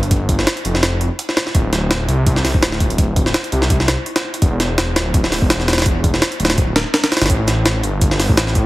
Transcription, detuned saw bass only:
0.00 0.46 G1 medium
0.65 1.09 F1 medium
1.55 2.07 D1 loud
2.09 2.53 C2 medium
2.54 3.33 D1 medium
3.52 3.96 C2 medium
4.42 4.95 E1 loud
4.96 5.40 D1 medium
5.42 6.21 E1 medium
6.40 6.84 D1 medium
7.21 7.29 G1 medium
7.30 7.82 A1 loud
7.84 8.28 G1 medium
8.29 8.66 A1 medium

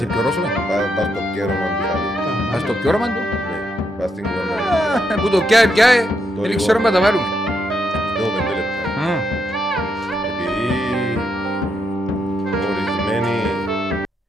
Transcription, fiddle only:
0.10 0.46 A#4 medium
0.44 0.49 D5 medium
0.50 0.58 D5 medium
0.56 0.79 F5 medium
0.79 1.11 G5 medium
1.14 1.35 F5 medium
1.48 2.14 G4 medium
2.19 2.61 D#5 medium
2.64 2.89 C5 medium
2.88 3.45 G4 medium
3.43 3.55 A4 soft
3.53 3.64 G4 soft
3.62 3.72 F4 medium
3.71 3.80 G4 soft

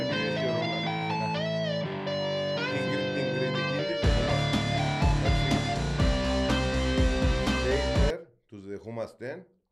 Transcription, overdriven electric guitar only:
0.09 0.82 A2 medium
0.09 0.83 E3 loud
0.09 0.82 A3 loud
0.83 1.81 A2 medium
0.83 1.81 E3 medium
0.83 1.80 A3 medium
1.82 2.54 G2 medium
1.82 2.55 D3 medium
1.82 2.56 G3 loud
2.56 3.77 G2 medium
2.56 3.78 D3 medium
2.56 3.79 G3 medium
4.03 4.75 D2 loud
4.03 4.76 A2 loud
4.03 4.75 D3 loud
4.76 5.99 D2 medium
4.76 5.99 A2 medium
4.76 5.98 D3 medium
5.99 6.72 C3 medium
5.99 6.73 G3 loud
5.99 6.72 C4 loud
6.72 7.94 C3 medium
6.72 7.95 G3 medium
6.72 7.94 C4 medium
7.94 8.10 A2 medium
7.94 8.10 E3 loud
7.94 8.10 A3 loud

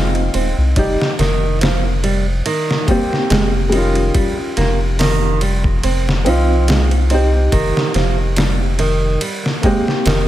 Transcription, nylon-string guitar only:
0.00 0.13 G#3 medium
0.34 0.55 C4 medium
0.76 0.98 G3 medium
1.19 1.59 D#3 loud
1.61 1.83 F3 medium
2.04 2.25 G3 loud
2.46 2.86 D#3 loud
2.88 3.10 G3 medium
3.30 3.52 G#3 loud
3.72 4.13 D#3 medium
4.15 4.37 G3 medium
4.57 4.79 A#3 loud
4.99 5.39 D#3 medium
5.42 5.63 G3 medium
5.84 6.05 C4 loud
6.26 6.66 F3 medium
6.68 6.90 G#3 medium
7.10 7.32 C4 medium
7.52 7.93 D#3 medium
7.95 8.17 F3 medium
8.37 8.59 G3 medium
8.79 9.20 D#3 loud
9.22 9.44 G3 medium
9.64 9.86 G#3 medium
10.06 10.28 D#3 loud

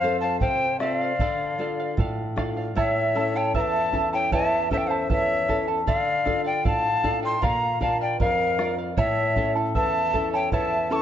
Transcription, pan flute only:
0.00 0.17 C5 medium
0.21 0.39 F5 medium
0.40 0.77 C5 medium
0.79 1.93 D5 medium
2.77 3.36 C#5 medium
3.36 3.55 C#5 medium
3.55 4.09 E5 medium
4.13 4.31 C#5 medium
4.34 4.69 E5 medium
4.72 4.78 C5 medium
4.78 4.88 E5 medium
4.87 5.10 C5 medium
5.12 5.65 C#5 medium
5.87 6.42 D5 medium
6.46 6.64 D5 medium
6.65 7.19 F5 medium
7.22 7.43 G5 medium
7.42 7.81 F5 medium
7.81 7.99 F5 medium
8.01 8.19 D5 medium
8.20 8.74 A#4 medium
8.98 9.52 C#5 medium
9.75 10.29 E5 medium
10.32 10.51 C#5 medium
10.52 10.92 E5 medium
10.91 11.01 A5 medium

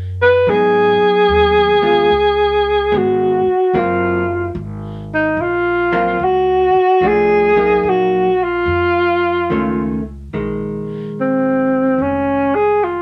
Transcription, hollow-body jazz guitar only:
0.47 1.72 F#3 soft
0.47 1.73 B3 medium
0.47 1.73 D#4 medium
1.82 2.07 G#3 soft
1.82 2.08 B3 soft
1.82 2.08 F4 medium
2.92 3.41 G#3 soft
2.92 3.41 B3 medium
3.74 4.22 F#3 medium
3.74 4.23 A#3 medium
3.74 4.23 C4 medium
3.74 4.23 F4 medium
5.92 6.17 F#3 medium
5.92 6.17 A#3 medium
5.92 6.17 C4 medium
5.92 6.17 F4 medium
7.02 7.50 F3 soft
7.02 7.51 A3 soft
7.02 7.51 D4 medium
7.56 8.27 F#3 medium
7.56 8.28 A#3 medium
7.56 8.28 D#4 medium
9.50 9.99 D#3 soft
9.50 10.00 A3 medium
9.50 10.00 C#4 medium
10.34 13.01 D#3 soft
10.34 13.01 G#3 soft

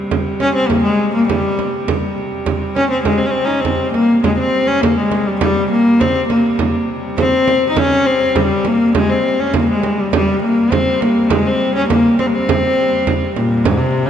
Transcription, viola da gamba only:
0.40 0.54 C#4 medium
0.55 0.69 C4 medium
0.68 0.83 A#3 medium
0.84 1.12 G#3 medium
1.15 1.27 A#3 medium
1.28 1.83 G3 medium
2.75 2.90 C#4 medium
2.90 3.03 C4 medium
3.04 3.19 G#3 medium
3.18 3.28 C4 medium
3.27 3.32 C#4 medium
3.31 3.44 C4 medium
3.44 3.62 C#4 medium
3.44 3.46 D#4 medium
3.60 3.92 C4 medium
3.93 4.21 A#3 medium
4.23 4.37 G#3 medium
4.39 4.69 C4 medium
4.68 4.83 C#4 medium
4.81 4.97 A#3 medium
4.97 5.29 G#3 medium
5.27 5.40 G3 medium
5.41 5.69 G3 medium
5.71 6.02 A#3 medium
6.00 6.28 C4 medium
6.28 6.57 A#3 medium
7.18 7.67 C4 loud
7.70 7.80 D#4 medium
7.78 8.07 C#4 loud
8.06 8.37 C4 medium
8.36 8.68 G3 medium
8.67 8.95 A#3 medium
8.96 9.11 G#3 medium
9.10 9.42 C4 medium
9.40 9.56 C#4 medium
9.55 9.69 A#3 medium
9.71 10.01 G#3 medium
10.00 10.14 G3 medium
10.15 10.42 G3 medium
10.43 10.73 A#3 medium
10.71 11.02 C4 medium
11.01 11.32 A#3 medium
11.30 11.48 G#3 medium
11.47 11.75 C4 medium
11.76 11.89 C#4 medium
11.89 12.17 A#3 medium
12.19 12.29 C4 medium
12.27 12.35 A#3 medium
12.34 13.36 C4 medium
13.36 13.66 A#2 medium
13.64 13.79 G#2 medium
13.77 14.07 C3 medium
14.06 14.09 C#3 medium

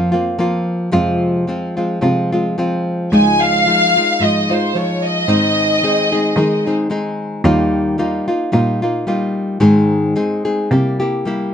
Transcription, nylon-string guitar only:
0.00 0.13 F3 medium
0.00 0.13 A#3 medium
0.00 0.12 C4 medium
0.00 0.11 F4 medium
0.12 0.38 A#3 soft
0.12 0.39 C4 soft
0.12 0.38 F4 soft
0.39 0.92 F3 medium
0.39 0.92 A#3 medium
0.39 0.92 C4 medium
0.39 0.93 F4 medium
0.92 1.47 F2 medium
0.92 1.47 C3 medium
0.92 1.47 F3 medium
0.92 1.47 G#3 medium
0.92 1.47 C4 medium
0.92 1.49 F4 medium
1.47 1.77 F3 soft
1.47 1.77 G#3 medium
1.47 1.76 C4 medium
1.47 1.76 F4 medium
1.77 2.00 F3 soft
1.77 2.00 G#3 soft
1.77 2.01 C4 soft
1.77 2.02 F4 soft
2.01 2.31 F3 medium
2.01 2.31 G#3 medium
2.01 2.31 C4 medium
2.01 2.31 F4 medium
2.32 2.57 F3 soft
2.32 2.57 G#3 soft
2.32 2.57 C4 soft
2.32 2.57 F4 soft
2.58 3.12 F3 medium
2.58 3.12 G#3 soft
2.58 3.12 C4 medium
2.58 3.13 F4 medium
3.12 3.66 C#3 medium
3.12 3.65 F3 medium
3.12 3.67 G#3 medium
3.12 3.68 D#4 medium
3.12 3.67 F4 medium
3.66 3.95 F3 soft
3.66 3.96 G#3 soft
3.66 3.96 D#4 soft
3.66 3.95 F4 soft
3.96 4.20 G#3 soft
3.96 4.20 D#4 soft
3.96 4.21 F4 soft
4.20 4.49 F3 soft
4.20 4.50 G#3 soft
4.20 4.50 D#4 medium
4.20 4.49 F4 soft
4.50 4.74 G#3 soft
4.50 4.74 D#4 soft
4.50 4.75 F4 soft
4.75 5.28 F3 soft
4.75 5.28 G#3 medium
4.75 5.29 D#4 soft
4.75 5.29 F4 medium
5.28 5.82 G#2 medium
5.28 7.44 D#3 medium
5.28 5.82 G#3 medium
5.28 5.82 C4 medium
5.28 5.84 D#4 medium
5.28 5.83 G#4 medium
5.83 6.12 G#3 soft
5.83 6.12 C4 medium
5.83 6.12 D#4 soft
5.83 6.11 G#4 medium
6.12 6.35 G#3 soft
6.12 6.36 C4 soft
6.12 6.36 D#4 soft
6.12 6.37 G#4 soft
6.37 6.66 G#3 medium
6.37 6.66 C4 medium
6.37 6.66 D#4 medium
6.37 6.65 G#4 medium
6.67 6.89 G#3 soft
6.67 6.89 C4 soft
6.67 6.90 D#4 soft
6.67 6.90 G#4 soft
6.90 7.44 G#3 medium
6.90 7.44 C4 medium
6.90 7.45 D#4 medium
6.90 7.45 G#4 medium
7.44 8.02 D#3 medium
7.44 7.97 G3 medium
7.44 7.98 A#3 medium
7.44 7.99 D#4 medium
7.44 7.98 F4 medium
7.98 8.28 G3 medium
7.98 8.28 A#3 medium
7.98 8.27 D#4 medium
7.98 8.27 F4 medium
8.28 8.51 A#3 soft
8.28 8.51 D#4 soft
8.28 8.52 F4 medium
8.52 8.82 G3 medium
8.52 8.82 A#3 medium
8.52 8.82 D#4 medium
8.52 8.81 F4 medium
8.82 9.07 A#3 soft
8.82 9.06 D#4 soft
8.82 9.07 F4 medium
9.07 9.60 G3 medium
9.07 9.60 A#3 medium
9.07 9.59 D#4 medium
9.07 9.61 F4 medium
9.60 10.15 G#2 medium
9.60 10.15 D#3 medium
9.60 10.14 G#3 medium
9.60 10.15 C4 medium
9.60 10.15 D#4 medium
9.60 10.15 G#4 medium
10.16 10.45 G#3 soft
10.16 10.45 C4 medium
10.16 10.44 D#4 medium
10.16 10.44 G#4 medium
10.45 10.71 G#3 soft
10.45 10.71 C4 soft
10.45 10.71 D#4 soft
10.45 10.70 G#4 soft
10.71 11.01 G3 medium
10.71 11.01 A#3 medium
10.71 11.00 E4 medium
10.71 10.99 G4 medium
11.00 11.25 A#3 soft
11.00 11.26 E4 soft
11.00 11.26 G4 soft
11.25 11.53 G3 medium
11.25 11.53 A#3 medium
11.25 11.53 E4 medium
11.25 11.53 G4 medium

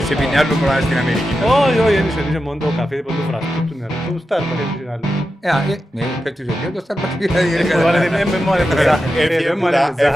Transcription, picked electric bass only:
0.03 0.14 A1 medium
0.19 0.40 A1 loud
0.51 0.61 A1 medium
0.66 0.77 A1 medium
0.83 0.94 A1 loud
0.99 1.10 A1 medium
1.16 1.26 A1 loud
1.32 1.42 A1 medium
1.48 1.69 A1 medium
1.79 1.90 A1 medium
1.96 2.07 A1 medium
7.30 7.41 A1 medium
7.47 7.58 A1 medium
7.63 7.74 A1 loud
7.79 7.90 A1 medium
7.95 8.17 A1 medium
8.28 8.38 A2 medium
8.43 8.54 A1 medium
8.60 8.71 E1 medium
8.75 8.86 E1 medium
8.92 9.03 E1 loud
9.08 9.19 E1 medium
9.23 9.28 E1 medium

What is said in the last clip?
σε πίνει άλλο πράγμα στην Αμερική. να σου Όχι, πει. όχι, δεν είσαι, είσαι μόνο το καφέ, μόνο το βραστού του νερού, του Starbucks, δεν είναι άλλο. Ε, α, ε, ναι, πέφτει σε λίγο το Starbucks. δηλαδή, Ε, είναι μου βάλετε- καλά. ε, με μόνο μπροστά. Ε, Έφυγε με που μόνο τα- μπροστά.